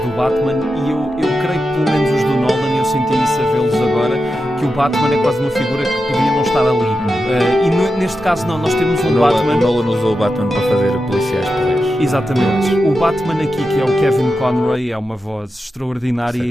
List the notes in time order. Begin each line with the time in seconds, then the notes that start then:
Already playing: A2 E3 A3 A4
0.30 C4
0.61 E2
1.23 D3 F#4
1.55 D4
1.86 A3 G4
2.19 D4
2.49 A2 A4
3.11 D3 A4
3.72 A3 F#4
4.03 D3
4.33 C3
4.63 B2
4.93 A2 A4
5.24 B4
5.55 A3 C5
5.85 C5
6.14 E2 A4
6.46 A4
6.79 A2
7.08 F#4
7.40 E3 G4
7.72 F#2 A4
8.07 G2
8.37 A2
8.66 B2 F#4
8.98 G4
9.30 D3 A4
9.61 B4
9.92 B2 D4
10.51 B4
10.55 B2
11.12 D3 G4
11.42 C3 F#4
11.77 B2
12.07 A2
12.36 G2 F#4
12.65 G4
12.95 A4
12.99 D3
13.25 A4
13.58 D3 G4
13.87 G4
14.19 A4
14.23 A2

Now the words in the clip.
do Batman e eu, eu creio que, pelo menos os do Nolan, e eu senti isso a vê-los agora, que o Batman é quase uma figura que podia não estar ali. Hum. Uh, e no, neste caso, não, nós temos um o Batman. Nolan, o Nolan usou o Batman para fazer policiais porreiros. Exatamente. O Batman aqui, que é o Kevin Conroy, é uma voz extraordinária certo.